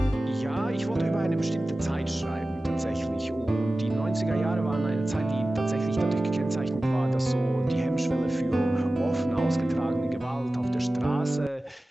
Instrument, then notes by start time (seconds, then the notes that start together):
steel-string acoustic guitar
Already playing: D3 G3
0.13 A2 C4
0.56 G3
0.96 E3
1.38 C4
1.79 E2 G3
2.23 G4
2.65 E3 C4
3.48 A2 D4
3.90 A3
4.31 F3
4.72 D4
5.13 A2 A3
5.57 G4
5.97 F3 D4
6.82 C3 C4
7.26 B3
7.67 E3
8.11 C4
8.52 G2 B3
8.96 E4
9.37 E3 C4
10.20 B2 B3
10.63 G3
11.04 D3